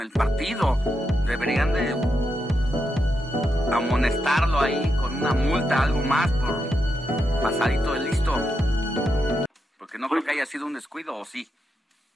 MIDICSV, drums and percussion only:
0, 0, Header, 1, 2, 480
1, 0, Start_track
1, 0, Key_signature, 3, "minor"
1, 0, Tempo, 468750
1, 158, Time_signature, 4, 2, 24, 8
1, 9683, End_track
2, 0, Start_track
2, 0, Title_t, "Drums"
2, 158, Note_on_c, 9, 36, 114
2, 260, Note_off_c, 9, 36, 0
2, 535, Note_on_c, 9, 42, 50
2, 637, Note_off_c, 9, 42, 0
2, 638, Note_on_c, 9, 36, 115
2, 740, Note_off_c, 9, 36, 0
2, 878, Note_on_c, 9, 42, 36
2, 980, Note_off_c, 9, 42, 0
2, 1015, Note_on_c, 9, 42, 51
2, 1117, Note_on_c, 9, 36, 115
2, 1118, Note_off_c, 9, 42, 0
2, 1220, Note_off_c, 9, 36, 0
2, 1358, Note_on_c, 9, 42, 37
2, 1460, Note_off_c, 9, 42, 0
2, 1495, Note_on_c, 9, 42, 53
2, 1597, Note_off_c, 9, 42, 0
2, 1598, Note_on_c, 9, 36, 108
2, 1700, Note_off_c, 9, 36, 0
2, 1837, Note_on_c, 9, 42, 62
2, 1939, Note_off_c, 9, 42, 0
2, 1975, Note_on_c, 9, 42, 52
2, 2077, Note_off_c, 9, 42, 0
2, 2078, Note_on_c, 9, 36, 112
2, 2180, Note_off_c, 9, 36, 0
2, 2455, Note_on_c, 9, 42, 50
2, 2557, Note_off_c, 9, 42, 0
2, 2558, Note_on_c, 9, 36, 120
2, 2660, Note_off_c, 9, 36, 0
2, 2798, Note_on_c, 9, 42, 35
2, 2900, Note_off_c, 9, 42, 0
2, 2935, Note_on_c, 9, 42, 52
2, 3037, Note_off_c, 9, 42, 0
2, 3038, Note_on_c, 9, 36, 117
2, 3140, Note_off_c, 9, 36, 0
2, 3278, Note_on_c, 9, 42, 36
2, 3380, Note_off_c, 9, 42, 0
2, 3415, Note_on_c, 9, 42, 51
2, 3517, Note_off_c, 9, 42, 0
2, 3518, Note_on_c, 9, 36, 113
2, 3620, Note_off_c, 9, 36, 0
2, 3758, Note_on_c, 9, 42, 64
2, 3860, Note_off_c, 9, 42, 0
2, 3895, Note_on_c, 9, 42, 52
2, 3998, Note_off_c, 9, 42, 0
2, 3998, Note_on_c, 9, 36, 117
2, 4100, Note_off_c, 9, 36, 0
2, 4375, Note_on_c, 9, 42, 48
2, 4478, Note_off_c, 9, 42, 0
2, 4478, Note_on_c, 9, 36, 117
2, 4580, Note_off_c, 9, 36, 0
2, 4718, Note_on_c, 9, 42, 33
2, 4820, Note_off_c, 9, 42, 0
2, 4855, Note_on_c, 9, 42, 47
2, 4957, Note_off_c, 9, 42, 0
2, 4958, Note_on_c, 9, 36, 119
2, 4958, Note_on_c, 9, 42, 63
2, 5060, Note_off_c, 9, 36, 0
2, 5060, Note_off_c, 9, 42, 0
2, 5198, Note_on_c, 9, 42, 35
2, 5300, Note_off_c, 9, 42, 0
2, 5335, Note_on_c, 9, 42, 49
2, 5437, Note_off_c, 9, 42, 0
2, 5438, Note_on_c, 9, 36, 121
2, 5540, Note_off_c, 9, 36, 0
2, 5677, Note_on_c, 9, 42, 62
2, 5780, Note_off_c, 9, 42, 0
2, 5815, Note_on_c, 9, 42, 46
2, 5917, Note_off_c, 9, 42, 0
2, 5917, Note_on_c, 9, 42, 62
2, 5918, Note_on_c, 9, 36, 118
2, 6020, Note_off_c, 9, 36, 0
2, 6020, Note_off_c, 9, 42, 0
2, 6295, Note_on_c, 9, 42, 48
2, 6397, Note_off_c, 9, 42, 0
2, 6398, Note_on_c, 9, 36, 115
2, 6398, Note_on_c, 9, 42, 61
2, 6500, Note_off_c, 9, 36, 0
2, 6500, Note_off_c, 9, 42, 0
2, 6638, Note_on_c, 9, 42, 33
2, 6740, Note_off_c, 9, 42, 0
2, 6775, Note_on_c, 9, 42, 46
2, 6878, Note_off_c, 9, 42, 0
2, 6878, Note_on_c, 9, 36, 120
2, 6878, Note_on_c, 9, 42, 60
2, 6980, Note_off_c, 9, 36, 0
2, 6980, Note_off_c, 9, 42, 0
2, 7118, Note_on_c, 9, 42, 34
2, 7221, Note_off_c, 9, 42, 0
2, 7256, Note_on_c, 9, 42, 46
2, 7358, Note_off_c, 9, 42, 0
2, 7358, Note_on_c, 9, 36, 116
2, 7358, Note_on_c, 9, 42, 55
2, 7460, Note_off_c, 9, 36, 0
2, 7460, Note_off_c, 9, 42, 0
2, 7598, Note_on_c, 9, 42, 61
2, 7700, Note_off_c, 9, 42, 0
2, 7736, Note_on_c, 9, 42, 48
2, 7838, Note_off_c, 9, 42, 0
2, 7838, Note_on_c, 9, 36, 112
2, 7838, Note_on_c, 9, 42, 63
2, 7940, Note_off_c, 9, 36, 0
2, 7941, Note_off_c, 9, 42, 0
2, 8216, Note_on_c, 9, 42, 46
2, 8318, Note_off_c, 9, 42, 0
2, 8318, Note_on_c, 9, 36, 112
2, 8318, Note_on_c, 9, 42, 61
2, 8420, Note_off_c, 9, 36, 0
2, 8421, Note_off_c, 9, 42, 0
2, 8558, Note_on_c, 9, 42, 33
2, 8661, Note_off_c, 9, 42, 0
2, 8696, Note_on_c, 9, 42, 48
2, 8798, Note_off_c, 9, 42, 0
2, 8798, Note_on_c, 9, 36, 118
2, 8798, Note_on_c, 9, 42, 58
2, 8900, Note_off_c, 9, 36, 0
2, 8901, Note_off_c, 9, 42, 0
2, 9039, Note_on_c, 9, 42, 33
2, 9141, Note_off_c, 9, 42, 0
2, 9176, Note_on_c, 9, 42, 51
2, 9278, Note_off_c, 9, 42, 0
2, 9278, Note_on_c, 9, 36, 112
2, 9278, Note_on_c, 9, 42, 58
2, 9380, Note_off_c, 9, 36, 0
2, 9381, Note_off_c, 9, 42, 0
2, 9518, Note_on_c, 9, 42, 60
2, 9621, Note_off_c, 9, 42, 0
2, 9683, End_track
0, 0, End_of_file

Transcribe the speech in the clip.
el partido. Deberían de amonestarlo ahí con una multa, algo más por pasadito de listo. Porque no Pues creo que haya sido un descuido, ¿o sí?